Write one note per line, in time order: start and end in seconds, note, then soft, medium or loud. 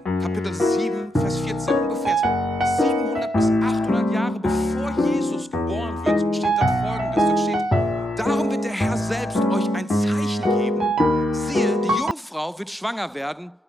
0.06 0.53 F#2 medium
0.60 0.98 A#3 medium
0.60 0.99 E4 medium
0.60 0.99 F#4 medium
1.15 1.62 B1 medium
1.15 1.62 D#3 medium
1.68 2.08 A#3 soft
1.68 2.08 B3 soft
1.68 2.08 C#4 soft
1.68 2.08 D#4 medium
1.68 1.76 C#5 medium
2.05 2.24 G#5 medium
2.23 2.71 F#1 medium
2.23 2.58 F#5 medium
2.61 3.17 F#5 loud
2.78 3.17 A#3 medium
2.78 3.17 B3 soft
2.78 3.17 C#4 soft
2.78 3.17 D#4 medium
3.15 4.21 E5 medium
3.34 3.81 A1 medium
3.34 3.81 A2 medium
3.88 4.27 G3 medium
3.88 4.27 A3 soft
3.88 4.27 C4 medium
4.44 4.91 D2 medium
4.44 4.91 F#3 medium
4.97 5.36 E3 medium
4.97 5.36 F#3 soft
4.97 5.36 C4 soft
4.97 5.36 D4 medium
5.53 6.00 E2 medium
6.06 6.45 E3 medium
6.06 6.45 G#3 soft
6.06 6.45 D#4 medium
6.06 6.15 D#5 medium
6.43 6.60 G#5 medium
6.61 7.09 B1 medium
6.61 6.99 F#5 medium
6.99 7.17 E5 medium
7.16 7.55 E3 medium
7.16 7.55 G#3 soft
7.16 7.55 D#4 medium
7.16 7.51 G#5 medium
7.54 7.71 F#5 medium
7.71 8.19 A#1 medium
7.71 8.19 A#2 medium
7.71 9.68 E5 medium
8.25 8.64 G#3 soft
8.25 8.64 A#3 soft
8.25 8.64 C#4 soft
8.80 9.27 A1 medium
9.35 9.73 G3 soft
9.35 9.74 A3 medium
9.35 9.74 B3 soft
9.35 9.74 C#4 medium
9.90 10.37 G#2 medium
10.43 10.83 G#3 medium
10.43 10.83 A#3 soft
10.43 10.83 B3 soft
10.43 10.83 F#4 soft
10.43 10.51 F#5 medium
10.80 10.97 G#5 medium
10.98 11.46 D#2 medium
10.98 11.47 D#3 medium
10.98 11.92 B5 medium
11.55 11.92 G#3 medium
11.55 11.93 A#3 soft
11.55 11.93 B3 soft
11.55 11.93 F#4 medium
11.89 12.06 C#6 medium
12.08 12.11 B5 loud